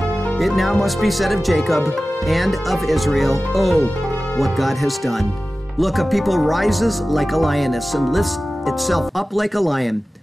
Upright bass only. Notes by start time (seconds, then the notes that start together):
0.00 G1
0.74 F1
1.48 A#1
2.22 G1
2.96 G1
3.71 F1
4.45 A#1
5.20 G1
5.94 G1
6.68 G1
7.42 G1
8.16 D2
8.91 G1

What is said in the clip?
It now must be said of Jacob and of Israel, Oh, what God has done. Look, a people rises like a lioness and lifts itself up like a lion.